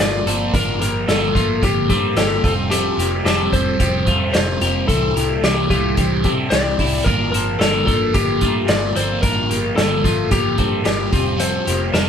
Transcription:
Already playing: A3 F4
0.00 G1 G2 D3 F3 A#3 F4 D5, snare
0.26 G1 A#3 C4 F4 A4, closed hi-hat
0.30 F3
0.54 G1 G2 D3 F3 A#3 D4 F4 A#4, kick, closed hi-hat
0.80 G1 F3 A#3 F4 G4 A#4, closed hi-hat
1.08 G1 G2 D3 F3 A#3 F4 A4, snare, closed hi-hat
1.35 G1 F3 A3 A#3 F4, kick, closed hi-hat
1.62 G1 D3 F3 A#3 F4 G4, kick, closed hi-hat
1.90 G2 F3 A#3 C4 F4 G4 A4, kick, closed hi-hat
2.16 G1 G2 D3 F3 A#3 F4 G4 A4, snare, closed hi-hat
2.44 F1 G3 C4 F4 A4, kick, closed hi-hat
2.70 F3 G3 C4 F4 G4 A4, closed hi-hat
2.97 F1 G3 A#3 C4 F4 G4, closed hi-hat
3.25 F1 F3 G3 C4 F4 G4 A4, snare, closed hi-hat
3.52 F1 G3 C4 F4 C5, kick, closed hi-hat
3.78 F1 F3 G3 C4 F4 G4, kick, closed hi-hat
4.05 F2 G3 A3 C4 F4, kick, closed hi-hat
4.32 F1 F3 G3 C4 F4 C5, snare, closed hi-hat
4.60 F1 G3 A#3 C4 F4 G4, closed hi-hat
4.88 C2 C3 E3 G3 C4 D4 E4 A4, kick, closed hi-hat
5.15 C2 A#3 D4 E4 G4, closed hi-hat
5.19 G3
5.42 C2 C3 E3 G3 D4 E4 G4, snare, closed hi-hat
5.69 C2 G3 A3 D4 E4 F4 G4, kick, closed hi-hat
5.96 C2 E3 G3 C4 D4 E4 G4, kick, closed hi-hat
6.23 C3 G3 C4 D4 E4 G4 A4, kick, closed hi-hat
6.50 C2 C3 E3 G3 C4 D4 E4 G4 D5, snare, closed hi-hat
6.77 C2 G3 D4 E4, kick, open hi-hat
7.04 G1 G2 D3 F3 A#3 D4 F4 A#4, kick, closed hi-hat
7.32 G1 F3 A#3 C4 F4 A4 A#4, closed hi-hat
7.58 G1 G2 D3 F3 A#3 F4 A4 A#4, snare, closed hi-hat
7.62 D4
7.85 G1 F3 A#3 F4 A4, kick, closed hi-hat
8.13 G1 D3 F3 A#3 F4 G4, kick, closed hi-hat
8.40 G2 F3 A3 A#3 F4, kick, closed hi-hat
8.66 G1 G2 D3 F3 A#3 F4 D5, snare, closed hi-hat
8.94 G1 F3 A#3 C4 F4 A4 C5, closed hi-hat
9.22 G1 G2 D3 F3 A#3 D4 F4 A#4, kick, closed hi-hat
9.49 G1 F3 A#3 F4 G4, closed hi-hat
9.76 G1 G2 D3 F3 A#3 F4 A4, snare, closed hi-hat
10.03 G1 F3 A3 A#3 F4, kick, closed hi-hat
10.30 G1 D3 F3 A#3 F4 G4, kick, closed hi-hat
10.57 G2 F3 A#3 C4 F4 A4, kick, closed hi-hat
10.84 G1 G2 D3 F3 A#3 F4 G4, snare, closed hi-hat
11.11 F1 G3 C4 F4, kick, closed hi-hat
11.37 F3 G3 C4 F4 A4 C5, closed hi-hat
11.65 F1 G3 A#3 C4 F4 G4, closed hi-hat
11.92 F1 F3 G3 C4 F4 A#4 A5, snare, closed hi-hat

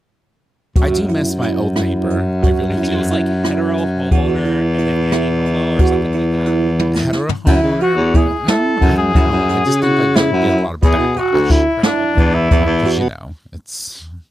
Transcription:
0.76 F#2 F#4, kick, closed hi-hat
1.09 E4, closed hi-hat
1.42 E4, closed hi-hat
1.76 E4, cross-stick, closed hi-hat
2.10 closed hi-hat
2.43 F#4, kick, closed hi-hat
2.77 E4, closed hi-hat
3.11 E4, closed hi-hat
3.44 E4, cross-stick, closed hi-hat
3.78 closed hi-hat
4.11 E2 F#4, kick, closed hi-hat
4.45 E4, closed hi-hat
4.78 E4, closed hi-hat
5.12 E4, cross-stick, closed hi-hat
5.45 closed hi-hat
5.79 F#4, kick, closed hi-hat
6.12 E4, closed hi-hat
6.46 E4, closed hi-hat
6.79 E4, high tom
6.95 snare
7.13 snare
7.29 floor tom
7.46 F#2 E4, kick, crash
7.63 C#3
7.80 F#4, closed hi-hat
7.96 E2
8.14 E4 G#4, kick, closed hi-hat
8.48 E4 A4, snare, closed hi-hat
8.81 F#2, kick, closed hi-hat
8.97 G#4
9.14 F#2 E4, kick, closed hi-hat
9.32 F#2
9.49 F#4, snare, closed hi-hat
9.66 C#3
9.82 E4 F#4, closed hi-hat
10.15 E4, snare, closed hi-hat
10.32 F#2
10.49 closed hi-hat
10.83 E2 E4 G#4, kick, closed hi-hat
10.98 B2
11.17 F#4, closed hi-hat
11.32 D2
11.50 E4, kick, closed hi-hat
11.83 D4 E4, snare, closed hi-hat
12.17 E2, kick, closed hi-hat
12.35 E4
12.51 E2 E4, kick, closed hi-hat
12.66 E2
12.85 F#4, closed hi-hat
13.00 B2

